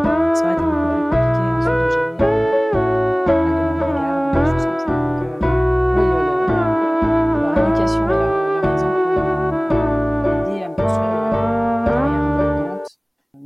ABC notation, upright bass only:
X:1
M:4/4
L:1/8
Q:"Swing" 1/4=112
K:Amix
V:1 name="Upright bass" clef=bass
E,, z E,,2 B,,,4 | A,,, z A,,,2 E,,4 | E,,, z E,,,2 B,,,4 | A,,, z A,,,2 A,,,4 |
D,, z D,,2 A,,,4 | G,,, z G,,,2 D,,4 |]